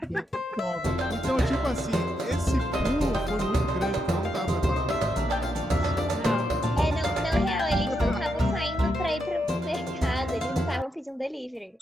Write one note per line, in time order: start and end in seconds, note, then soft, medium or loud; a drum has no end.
0.33 0.57 C5 medium
0.59 0.96 E5 medium
0.84 1.31 F1 loud
0.84 1.36 F3 medium
0.84 1.10 C4 medium
0.84 0.97 E4 soft
0.84 1.11 E4 medium
0.84 0.98 A4 medium
0.84 1.11 A4 medium
0.84 0.98 C5 medium
0.84 0.97 F5 medium
0.84 pandeiro medium
0.84 maracas medium
0.84 surdo medium
0.98 1.09 A4 soft
0.98 1.09 C5 medium
0.98 1.10 F5 medium
0.98 1.12 G5 medium
0.98 pandeiro soft
0.98 tamborim medium
0.98 maracas soft
1.10 1.37 F5 medium
1.10 muted cavaquinho stroke soft
1.10 pandeiro medium
1.23 1.61 C4 medium
1.23 1.61 E4 medium
1.23 1.37 A4 medium
1.23 1.61 A4 medium
1.23 1.37 C5 medium
1.23 1.37 F5 medium
1.23 pandeiro medium
1.23 maracas medium
1.38 1.84 C2 medium
1.38 1.90 C3 medium
1.38 1.51 E4 soft
1.38 1.51 A4 soft
1.38 1.51 C5 medium
1.38 1.67 E5 medium
1.38 1.50 F5 soft
1.38 pandeiro medium
1.38 tamborim medium
1.38 maracas medium
1.38 surdo loud
1.51 1.76 A4 soft
1.51 1.76 C5 medium
1.51 1.75 F5 medium
1.51 pandeiro soft
1.51 tamborim medium
1.51 maracas soft
1.65 1.81 C4 medium
1.65 1.82 E4 medium
1.65 1.82 A4 medium
1.65 1.74 D5 medium
1.65 pandeiro medium
1.76 1.91 A4 soft
1.76 1.91 C5 medium
1.76 1.90 F5 medium
1.76 pandeiro medium
1.76 tamborim medium
1.76 maracas medium
1.91 2.16 F2 medium
1.91 2.44 F3 medium
1.91 2.29 C4 medium
1.91 2.17 E4 soft
1.91 2.29 E4 medium
1.91 2.17 A4 soft
1.91 2.29 A4 medium
1.91 2.18 C5 medium
1.91 2.46 C5 medium
1.91 2.17 F5 medium
1.91 pandeiro medium
1.91 tamborim medium
1.91 maracas medium
1.91 surdo medium
2.07 pandeiro soft
2.07 maracas soft
2.18 muted cavaquinho stroke soft
2.18 pandeiro medium
2.18 tamborim medium
2.18 maracas medium
2.30 2.44 F2 medium
2.30 2.68 C4 medium
2.30 2.69 E4 medium
2.30 2.59 A4 soft
2.30 2.69 A4 medium
2.30 2.58 C5 medium
2.30 2.58 F5 medium
2.30 pandeiro medium
2.30 maracas medium
2.47 2.81 C2 medium
2.47 2.98 C3 medium
2.47 2.74 C5 medium
2.47 pandeiro medium
2.47 maracas medium
2.47 surdo loud
2.59 2.71 A4 medium
2.59 2.71 C5 medium
2.59 2.71 F5 medium
2.59 pandeiro soft
2.59 maracas soft
2.72 2.89 C4 medium
2.72 2.85 E4 soft
2.72 2.89 E4 medium
2.72 2.85 A4 medium
2.72 2.90 A4 medium
2.72 2.84 C5 medium
2.72 3.16 D#5 medium
2.72 2.83 F5 medium
2.72 pandeiro medium
2.72 tamborim medium
2.85 2.98 F1 medium
2.85 2.99 A4 soft
2.85 2.99 C5 medium
2.85 2.98 F5 medium
2.85 pandeiro medium
2.85 tamborim medium
2.85 maracas medium
3.00 3.46 F1 loud
3.00 3.52 F3 medium
3.00 3.26 A3 medium
3.00 3.26 D#4 medium
3.00 3.13 F4 soft
3.00 3.26 G4 medium
3.00 3.13 A4 medium
3.00 3.13 C5 medium
3.00 3.12 D#5 medium
3.00 pandeiro medium
3.00 maracas medium
3.00 surdo medium
3.14 3.25 A4 medium
3.14 3.26 C5 medium
3.14 3.25 D#5 medium
3.14 3.28 G5 medium
3.14 pandeiro soft
3.14 tamborim medium
3.14 maracas soft
3.26 3.40 F5 medium
3.26 muted cavaquinho stroke soft
3.26 pandeiro medium
3.39 3.77 A3 medium
3.39 3.77 D#4 medium
3.39 3.77 G4 medium
3.39 3.53 A4 medium
3.39 3.53 C5 medium
3.39 3.52 D#5 medium
3.39 3.83 D#5 medium
3.39 pandeiro medium
3.39 maracas medium
3.53 4.00 C2 medium
3.53 4.06 C3 medium
3.53 3.66 F4 soft
3.53 3.67 A4 soft
3.53 3.67 C5 soft
3.53 3.67 D#5 soft
3.53 pandeiro medium
3.53 tamborim medium
3.53 maracas medium
3.53 surdo loud
3.68 3.93 A4 medium
3.68 3.93 C5 medium
3.68 3.92 D#5 medium
3.68 pandeiro soft
3.68 tamborim medium
3.68 maracas soft
3.81 4.04 A3 medium
3.81 4.04 D#4 medium
3.81 4.04 G4 medium
3.81 4.23 G5 medium
3.81 pandeiro medium
3.93 4.07 A4 soft
3.93 4.07 C5 medium
3.93 4.07 D#5 medium
3.93 pandeiro medium
3.93 tamborim medium
3.93 maracas medium
4.08 4.31 F2 loud
4.08 4.60 F3 medium
4.08 4.45 A3 medium
4.08 4.45 D#4 medium
4.08 4.34 F4 soft
4.08 4.45 G4 medium
4.08 4.34 A4 soft
4.08 4.35 C5 soft
4.08 4.35 D#5 medium
4.08 pandeiro medium
4.08 tamborim medium
4.08 maracas medium
4.08 surdo medium
4.23 4.36 F5 medium
4.23 pandeiro soft
4.23 maracas soft
4.35 4.64 F5 medium
4.35 muted cavaquinho stroke soft
4.35 pandeiro medium
4.35 tamborim medium
4.47 4.60 F2 medium
4.47 4.85 A3 medium
4.47 4.85 D#4 medium
4.47 4.85 G4 medium
4.47 4.75 A4 medium
4.47 4.75 C5 medium
4.47 4.74 D#5 medium
4.47 pandeiro medium
4.47 maracas medium
4.62 4.97 C2 loud
4.62 5.14 C3 medium
4.62 4.91 C5 medium
4.62 pandeiro medium
4.62 maracas medium
4.62 surdo loud
4.76 4.88 A4 medium
4.76 4.88 C5 medium
4.76 4.88 D#5 medium
4.76 pandeiro soft
4.76 maracas soft
4.88 5.05 A3 medium
4.88 5.05 D#4 medium
4.88 5.02 F4 soft
4.88 5.05 G4 medium
4.88 5.01 A4 medium
4.88 5.00 C5 medium
4.88 4.99 D#5 medium
4.88 5.32 E5 loud
4.88 pandeiro medium
4.88 tamborim medium
5.01 5.14 A1 medium
5.01 5.15 A4 medium
5.01 5.15 C5 medium
5.01 5.14 D#5 medium
5.01 pandeiro medium
5.01 tamborim medium
5.01 maracas medium
5.16 5.62 A#1 loud
5.16 5.68 A#2 medium
5.16 5.53 F3 medium
5.16 5.53 A3 medium
5.16 5.53 D4 medium
5.16 5.29 A#4 medium
5.16 5.29 D5 medium
5.16 5.29 F5 soft
5.16 5.29 A5 medium
5.16 pandeiro medium
5.16 maracas medium
5.16 surdo medium
5.30 5.41 D5 medium
5.30 5.41 F5 medium
5.30 5.37 G5 medium
5.30 5.41 A5 medium
5.30 pandeiro soft
5.30 tamborim medium
5.30 maracas soft
5.42 5.50 F5 medium
5.42 muted cavaquinho stroke soft
5.42 pandeiro medium
5.55 5.92 F3 medium
5.55 5.92 A3 medium
5.55 5.93 D4 medium
5.55 5.69 D5 medium
5.55 5.69 F5 medium
5.55 5.68 A5 medium
5.55 pandeiro medium
5.55 maracas medium
5.70 6.22 F2 medium
5.70 6.17 F2 medium
5.70 5.82 A#4 soft
5.70 5.83 D5 soft
5.70 5.98 E5 loud
5.70 5.82 F5 soft
5.70 5.81 A5 medium
5.70 pandeiro medium
5.70 tamborim medium
5.70 maracas medium
5.70 surdo medium
5.83 6.09 D5 medium
5.83 6.08 F5 medium
5.83 6.07 A5 medium
5.83 pandeiro soft
5.83 tamborim medium
5.83 maracas soft
5.97 6.20 F3 medium
5.97 6.20 A3 medium
5.97 6.20 D4 medium
5.97 6.05 D5 medium
5.97 pandeiro medium
6.08 6.23 D5 medium
6.08 6.23 F5 medium
6.08 6.22 A5 medium
6.08 pandeiro medium
6.08 tamborim medium
6.08 maracas medium
6.24 6.76 A#2 medium
6.24 6.48 A#2 loud
6.24 6.61 F3 medium
6.24 6.61 A3 medium
6.24 6.61 D4 medium
6.24 6.48 A#4 soft
6.24 6.78 C5 medium
6.24 6.49 D5 medium
6.24 6.49 F5 soft
6.24 6.49 A5 medium
6.24 pandeiro medium
6.24 tamborim medium
6.24 maracas medium
6.24 surdo medium
6.38 pandeiro soft
6.38 maracas soft
6.49 muted cavaquinho stroke soft
6.49 pandeiro medium
6.49 tamborim medium
6.49 surdo medium
6.63 6.76 A#2 medium
6.63 7.00 F3 medium
6.63 7.00 A3 medium
6.63 7.01 D4 medium
6.63 6.91 D5 medium
6.63 6.90 F5 medium
6.63 6.90 A5 medium
6.63 pandeiro medium
6.63 maracas medium
6.78 7.13 F2 medium
6.78 7.30 F2 medium
6.78 6.86 D5 medium
6.78 pandeiro medium
6.78 maracas medium
6.78 surdo loud
6.91 7.03 D5 medium
6.91 7.04 F5 medium
6.91 7.04 A5 medium
6.91 pandeiro soft
6.91 maracas soft
7.04 7.21 F3 medium
7.04 7.21 A3 medium
7.04 7.21 D4 medium
7.04 7.17 A#4 medium
7.04 7.17 D5 medium
7.04 7.47 F5 loud
7.04 7.16 F5 medium
7.04 7.15 A5 medium
7.04 pandeiro medium
7.04 tamborim medium
7.04 maracas medium
7.16 7.29 A1 medium
7.16 7.31 D5 medium
7.16 7.30 F5 medium
7.16 7.30 A5 medium
7.16 pandeiro medium
7.16 tamborim medium
7.16 maracas medium
7.32 7.42 G1 loud
7.32 7.41 F3 medium
7.32 7.41 G3 loud
7.32 7.41 A#3 medium
7.32 7.41 D5 medium
7.32 7.41 F5 medium
7.32 7.41 G5 medium
7.32 surdo loud
7.47 7.59 A5 loud
7.59 7.71 G5 loud
7.70 7.82 G1 loud
7.70 7.81 F3 medium
7.70 7.81 G3 medium
7.70 7.81 A#3 medium
7.70 7.80 D5 medium
7.70 7.86 F5 medium
7.70 7.80 F5 medium
7.70 7.81 G5 loud
7.70 surdo medium
7.87 8.00 D5 medium
7.99 8.10 G1 medium
7.99 8.09 F3 medium
7.99 8.09 G3 medium
7.99 8.09 A#3 medium
7.99 8.13 A#4 medium
7.99 8.08 D5 medium
7.99 8.08 F5 medium
7.99 8.08 G5 medium
7.99 surdo loud
8.13 8.27 D5 medium
8.26 8.31 F5 medium
8.39 8.51 C2 loud
8.39 8.49 G3 medium
8.39 8.49 A#3 medium
8.39 8.49 C4 medium
8.39 8.49 A#4 medium
8.39 8.49 C5 medium
8.39 9.17 E5 medium
8.39 8.49 E5 medium
8.39 surdo loud
8.78 8.90 C2 medium
8.78 8.89 G3 medium
8.78 8.89 A#3 medium
8.78 8.89 C4 medium
8.78 8.88 A#4 medium
8.78 8.88 C5 medium
8.78 8.88 E5 medium
8.78 surdo medium
8.95 9.07 C5 medium
9.08 9.20 A#4 medium
9.20 9.48 D5 medium
9.48 9.94 F2 medium
9.48 10.00 F3 medium
9.48 9.64 C4 medium
9.48 9.61 E4 soft
9.48 9.65 E4 medium
9.48 9.61 A4 soft
9.48 9.65 A4 medium
9.48 9.56 C5 medium
9.48 9.61 C5 medium
9.48 9.61 F5 medium
9.48 pandeiro medium
9.48 maracas medium
9.48 surdo medium
9.62 9.74 A4 medium
9.62 9.74 C5 medium
9.62 9.74 F5 medium
9.62 pandeiro soft
9.62 maracas soft
9.74 10.01 C4 medium
9.74 10.01 E4 soft
9.74 10.01 A4 medium
9.74 10.00 F5 medium
9.74 muted cavaquinho stroke soft
9.74 pandeiro medium
9.74 maracas medium
9.87 10.01 A4 medium
9.87 10.01 C5 medium
9.87 10.00 F5 medium
9.87 pandeiro medium
9.87 maracas medium
10.01 10.48 F2 medium
10.01 10.54 C3 medium
10.01 10.15 E4 soft
10.01 10.15 A4 soft
10.01 10.15 C5 soft
10.01 10.10 E5 medium
10.01 10.15 F5 soft
10.01 pandeiro medium
10.01 maracas medium
10.01 surdo medium
10.16 10.53 C4 medium
10.16 10.53 E4 soft
10.16 10.41 A4 soft
10.16 10.53 A4 medium
10.16 10.40 C5 soft
10.16 10.40 F5 medium
10.16 pandeiro soft
10.16 maracas soft
10.28 10.41 E5 medium
10.28 pandeiro medium
10.28 maracas medium
10.41 10.55 A4 soft
10.41 10.54 C5 medium
10.41 10.54 F5 medium
10.41 10.80 F5 medium
10.41 pandeiro medium
10.41 maracas medium
10.55 10.82 F2 medium
10.55 10.82 F3 medium
10.55 10.80 C4 medium
10.55 10.81 E4 soft
10.55 10.80 E4 medium
10.55 10.81 A4 soft
10.55 10.80 A4 soft
10.55 10.82 C5 soft
10.55 10.82 F5 soft
10.55 pandeiro medium
10.55 maracas medium
10.55 surdo medium
10.70 pandeiro soft
10.70 maracas soft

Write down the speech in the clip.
prova. Então, tipo assim, esse pulo foi muito grande, porque ela não tava preparada pra entrar na casa de uma pessoa. Não. E, É, não, não, real, eles não estavam saindo pra ir pro mercado, eles não estavam pedindo delivery.